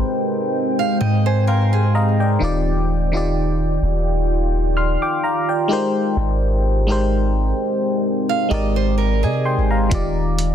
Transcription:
Already playing: ambient pad G#3 C4 G5, fm electric piano G#3 D#4 G4 A#4 B4 C5
0.79 steel-string acoustic guitar F5
1.01 808-style bass G#2, steel-string acoustic guitar D#5, fm electric piano G5
1.26 steel-string acoustic guitar C5, fm electric piano G#5
1.47 steel-string acoustic guitar A#4, fm electric piano F5 G5 C6
1.73 steel-string acoustic guitar G#4
1.95 fm electric piano D#5 F5 A#5
2.20 fm electric piano D5 G5
2.39 808-style bass D#1, fm electric piano D#3 D#4 F4 G4, ambient pad D#3 F4 D5
2.44 fm electric piano D5
3.12 fm electric piano D#3 D#4 F4 G4
3.17 fm electric piano D5
3.82 808-style bass D#1
4.77 fm electric piano C6 F6
5.02 fm electric piano G5 D6
5.24 fm electric piano F5 A#5
5.49 fm electric piano D5 G5
5.68 fm electric piano G#3 D#4 G4 A#4, ambient pad G#3 C4
5.73 fm electric piano C5
6.17 808-style bass G#1
6.87 fm electric piano G#3 D#4 G4 A#4
6.92 fm electric piano C5
8.29 steel-string acoustic guitar F5
8.49 808-style bass G#1, fm electric piano G#3 D#4 G4 A#4, steel-string acoustic guitar D#5
8.54 fm electric piano D5
8.76 steel-string acoustic guitar C5
8.98 steel-string acoustic guitar A#4
9.23 808-style bass C3, steel-string acoustic guitar G#4, fm electric piano D#5 G#5
9.45 fm electric piano G5 C6
9.57 808-style bass G#1
9.71 fm electric piano F5 A#5
9.90 808-style bass D#1, fm electric piano D#3 D#4 F4 G4, ambient pad D#3 D#4 F4, kick, closed hi-hat
9.95 fm electric piano D5
10.39 closed hi-hat

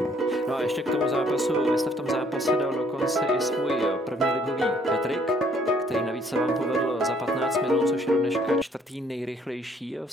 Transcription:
0.05 steel pan B4
0.13 steel pan B4
0.18 ukulele D#4 F#4 B4, steel pan B4
0.28 ukulele D#4, steel pan B4
0.32 ukulele F#4 B4, steel pan B4
0.43 steel pan B4
0.51 steel pan B4
0.58 ukulele D#4 F#4 B4
0.86 ukulele D#4 F#4 B4, steel pan D#4 B4
1.01 steel pan F#4 D#5
1.15 steel pan F#4 C#5
1.26 ukulele D#4 F#4 B4
1.38 ukulele D#4 F#4 B4
1.55 steel pan D#4 B4
1.65 ukulele D#4 F#4 B4, steel pan D#4 B4
2.06 ukulele D#4 F#4 B4, steel pan C#5
2.10 steel pan E4
2.32 ukulele D#4 F#4 C#5
2.45 ukulele D#4 F#4 B4, steel pan D#5
2.49 steel pan F#4
2.71 ukulele D#4 F#4 B4
2.98 ukulele D#4 F#4 B4, steel pan C#5
3.03 steel pan E4
3.16 steel pan G#4 E5
3.29 steel pan F#4 D#5
3.40 ukulele E4 G#4 B4
3.51 ukulele E4 G#4 B4
3.70 steel pan E4 C#5
3.78 ukulele E4 G#4 B4, steel pan C#5
3.83 steel pan E4
4.20 ukulele E4 G#4 B4, steel pan G#4 E5
4.46 ukulele E4 G#4 B4
4.58 ukulele E4 G#4 B4, steel pan F#5
4.63 steel pan A#4
4.84 ukulele E4 G#4 B4, steel pan E5
4.89 steel pan G#4
5.11 ukulele E4 G#4 B4
5.29 steel pan F#4 D#5
5.41 steel pan E4 C#5
5.53 ukulele E4 G#4 C#5
5.65 ukulele E4 G#4 C#5, steel pan F#4 D#5
5.92 ukulele E4 G#4 C#5, steel pan E4 C#5
6.33 steel pan D#4 B4, ukulele E4 G#4 C#5
6.48 steel pan E4 C#5
6.61 ukulele E4 G#4 C#5
6.73 ukulele E4 G#4 C#5, steel pan E4 C#5
7.00 ukulele E4 G#4 C#5, steel pan G#4 E5
7.27 ukulele E4 G#4 C#5, steel pan E4 C#5
7.42 steel pan G#4 E5
7.55 steel pan F#4 D#5
7.68 ukulele C#4 F#4 A#4
7.80 ukulele C#4 F#4 A#4
8.07 ukulele C#4 F#4 A#4
8.35 steel pan E4 C#5
8.42 steel pan C#5
8.47 ukulele C#4 F#4 A#4, steel pan C#5
8.58 steel pan C#5

